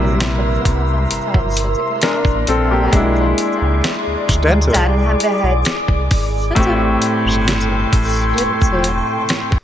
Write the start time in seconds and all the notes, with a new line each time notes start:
Already playing: A#1 C3 G3 A#3 D4 E4 A#4 B4 E5 C6
0.20 snare, closed hi-hat
0.65 C2, kick, closed hi-hat
1.11 G1, closed hi-hat
1.34 G1, kick
1.57 closed hi-hat
2.02 D4 A#4, snare, closed hi-hat
2.25 A1, kick
2.47 A#1 C4 A4, closed hi-hat
2.71 A#3 G4
2.92 B1 G#3 D4 G#4 D5, kick, closed hi-hat
2.96 E4
3.38 closed hi-hat
3.61 C#2
3.84 snare, closed hi-hat
4.07 D2
4.29 D2, kick, closed hi-hat
4.74 C2 D6, closed hi-hat
5.20 closed hi-hat
5.43 B1
5.65 snare, closed hi-hat
5.88 C2, kick
6.11 G#1, kick, open hi-hat
6.55 A1 A2 A3 C4 A4 G5 C6, kick, closed hi-hat
6.60 G4
7.02 closed hi-hat
7.25 G1
7.48 snare, closed hi-hat
7.93 A1, kick, closed hi-hat
8.38 E1, closed hi-hat
8.62 E1, kick
8.84 closed hi-hat
9.29 snare, closed hi-hat
9.52 G1, kick